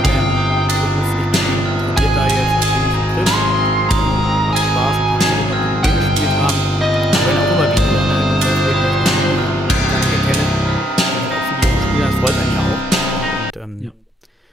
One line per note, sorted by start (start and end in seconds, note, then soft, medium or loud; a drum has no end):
0.00 0.36 C3 soft
0.00 0.69 G3 medium
0.00 0.68 D4 medium
0.00 1.95 D4 soft
0.00 5.80 C5 soft
0.00 1.95 F5 medium
0.04 1.94 G1 medium
0.04 1.65 C2 medium
0.04 0.66 G5 medium
0.04 0.36 D#6 medium
0.04 kick medium
0.04 ride soft
0.37 1.64 C3 medium
0.37 1.00 D#6 medium
0.69 1.32 D4 medium
0.69 ride soft
1.01 1.98 G3 medium
1.01 1.66 D#6 soft
1.33 1.97 D4 medium
1.33 snare medium
1.33 ride soft
1.65 1.98 C3 medium
1.65 1.98 F6 medium
1.97 3.87 G#1 medium
1.97 3.58 G#2 medium
1.97 5.80 G#4 soft
1.97 2.90 G#5 medium
1.97 5.80 G#5 medium
1.97 2.62 G#6 medium
1.97 kick medium
1.97 ride soft
2.29 3.58 C4 medium
2.29 ride soft
2.61 3.25 G#4 medium
2.61 3.26 D#6 medium
2.61 ride medium
2.94 4.87 D#4 medium
3.26 4.54 G#4 medium
3.26 3.89 C6 medium
3.26 3.91 F6 medium
3.26 snare medium
3.26 ride medium
3.59 4.23 C4 medium
3.89 5.80 G#1 medium
3.89 5.52 G#2 medium
3.89 4.56 A#5 medium
3.89 4.23 D#6 medium
3.89 kick medium
3.89 ride soft
4.23 5.52 C4 medium
4.23 4.87 D#6 medium
4.53 5.18 G#4 medium
4.53 5.46 G#5 medium
4.53 ride soft
4.87 7.16 D#4 medium
4.87 5.52 D#6 medium
5.19 5.84 G#4 medium
5.19 snare medium
5.19 ride soft
5.52 6.80 C4 medium
5.52 5.84 F6 medium
5.83 7.73 G1 medium
5.83 7.44 C2 medium
5.83 9.66 C5 medium
5.83 6.44 G5 medium
5.83 9.66 G5 medium
5.83 6.49 G6 medium
5.83 kick medium
5.83 ride soft
6.16 7.44 C3 medium
6.16 ride soft
6.49 7.13 D#6 medium
6.49 ride soft
6.81 8.41 G3 medium
6.81 7.14 D#5 medium
7.13 8.40 D4 medium
7.13 7.78 D5 medium
7.13 7.77 F6 medium
7.13 snare medium
7.13 ride medium
7.45 8.08 C3 medium
7.77 9.66 G1 medium
7.77 9.38 C2 medium
7.77 9.34 C5 medium
7.77 8.08 D#6 medium
7.77 kick medium
7.77 ride soft
8.09 9.36 C3 medium
8.09 8.72 D#6 medium
8.41 9.04 D4 medium
8.41 ride medium
8.73 9.70 G3 medium
8.73 9.38 D#6 medium
9.05 9.70 D4 medium
9.05 snare medium
9.05 ride medium
9.38 9.70 C3 medium
9.38 9.70 F6 medium
9.69 10.76 C1 medium
9.69 11.30 C2 medium
9.69 13.50 D#4 medium
9.69 13.50 G4 soft
9.69 13.50 C5 soft
9.69 11.61 G5 medium
9.69 10.02 D#6 medium
9.69 kick medium
9.69 crash medium
10.02 11.63 G2 medium
10.02 10.67 D#6 medium
10.02 ride soft
10.34 10.97 C3 medium
10.34 ride soft
10.66 12.27 G3 medium
10.66 11.31 F6 medium
10.98 12.25 C3 medium
10.98 snare medium
10.98 ride medium
11.31 12.91 D#4 medium
11.31 11.95 D#6 medium
11.62 12.68 C1 medium
11.62 13.23 C2 medium
11.62 13.50 F5 medium
11.62 kick medium
11.62 ride medium
11.95 13.50 G2 medium
11.95 12.27 D#6 medium
12.26 12.90 C3 medium
12.26 12.91 F6 medium
12.26 ride medium
12.58 13.50 G3 medium
12.91 13.50 C3 medium
12.91 13.50 D#6 medium
12.91 snare medium
12.91 ride medium
13.23 13.50 D#4 medium